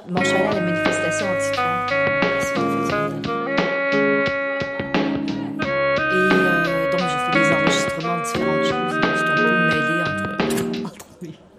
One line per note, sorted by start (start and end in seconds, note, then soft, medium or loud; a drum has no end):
0.17 2.04 G#1 loud
0.17 0.43 D#3 medium
0.17 0.43 G#3 medium
0.17 0.43 C#4 medium
0.17 0.49 C#4 loud
0.17 0.44 F#4 medium
0.17 kick medium
0.17 closed hi-hat medium
0.47 0.56 D4 medium
0.52 1.24 D#4 loud
0.52 kick medium
0.52 closed hi-hat medium
0.85 snare medium
0.85 closed hi-hat medium
1.19 1.55 C#4 medium
1.19 closed hi-hat medium
1.53 1.87 B3 medium
1.53 closed hi-hat medium
1.88 2.59 C#4 loud
1.88 closed hi-hat medium
2.07 2.39 B1 medium
2.07 kick medium
2.22 snare loud
2.22 closed hi-hat medium
2.43 kick medium
2.55 3.20 A#1 medium
2.55 3.66 D#3 medium
2.55 3.66 G#3 medium
2.55 2.91 A#3 medium
2.55 3.66 C#4 medium
2.55 3.67 F4 medium
2.55 closed hi-hat medium
2.90 3.06 G#3 medium
2.90 kick loud
2.90 closed hi-hat medium
3.24 3.49 A#3 medium
3.24 kick medium
3.24 closed hi-hat medium
3.47 5.30 C#4 medium
3.57 snare medium
3.57 closed hi-hat medium
3.92 4.18 D#3 medium
3.92 4.18 G#3 medium
3.92 4.18 C#4 medium
3.92 4.19 G#4 medium
3.92 closed hi-hat medium
4.26 kick medium
4.26 closed hi-hat medium
4.60 kick medium
4.60 closed hi-hat medium
4.79 4.93 C#2 medium
4.79 kick medium
4.94 5.62 D#3 medium
4.94 5.63 G#3 medium
4.94 5.63 C#4 medium
4.94 5.63 D#4 medium
4.94 snare loud
4.94 closed hi-hat medium
5.15 kick medium
5.28 5.47 A#1 medium
5.28 closed hi-hat medium
5.59 7.49 C#2 medium
5.59 5.66 D#4 medium
5.59 kick loud
5.59 closed hi-hat medium
5.65 6.00 C#4 loud
5.96 6.68 D#4 loud
5.96 kick medium
5.96 closed hi-hat medium
6.30 6.56 D#3 medium
6.30 6.56 G#3 medium
6.30 6.57 C#4 medium
6.30 6.57 F#4 medium
6.30 snare medium
6.30 closed hi-hat medium
6.64 7.03 C#4 medium
6.64 closed hi-hat medium
6.98 7.34 B3 medium
6.98 closed hi-hat medium
7.32 7.83 D#3 medium
7.32 7.83 G#3 medium
7.32 7.84 C#4 medium
7.32 7.98 C#4 loud
7.32 7.84 D#4 medium
7.32 closed hi-hat medium
7.52 7.84 F2 medium
7.52 kick medium
7.67 snare loud
7.67 closed hi-hat medium
7.88 kick medium
8.00 8.39 A#3 medium
8.00 closed hi-hat medium
8.34 9.68 D#2 medium
8.34 9.32 F3 medium
8.34 9.32 A#3 medium
8.34 8.73 C#4 loud
8.34 9.32 D#4 medium
8.34 8.44 F#4 medium
8.34 kick loud
8.34 closed hi-hat medium
8.43 9.36 G4 medium
8.69 8.93 B3 medium
8.69 kick medium
8.69 closed hi-hat medium
8.92 10.75 D#4 loud
9.02 snare medium
9.02 closed hi-hat medium
9.36 9.87 F3 medium
9.36 9.88 A#3 medium
9.36 9.88 D#4 medium
9.36 9.46 G#4 medium
9.36 closed hi-hat medium
9.44 9.91 A#4 medium
9.71 kick medium
9.71 closed hi-hat loud
10.05 10.24 G2 medium
10.05 kick medium
10.05 closed hi-hat medium
10.25 10.38 D#2 medium
10.25 kick medium
10.38 10.71 D#2 loud
10.38 10.81 F3 medium
10.38 10.82 A#3 medium
10.38 10.82 D#4 medium
10.38 10.82 G4 medium
10.38 snare medium
10.38 closed hi-hat medium
10.61 kick medium
10.73 10.87 G1 medium
10.73 closed hi-hat medium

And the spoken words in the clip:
Bon, je suis allée à la manifestation anti-Trump euh, la, la fin de semaine dernière. Et euh, donc, j'ai fait des enregistrements de différentes choses. J'étais un peu mêlée entre, entre.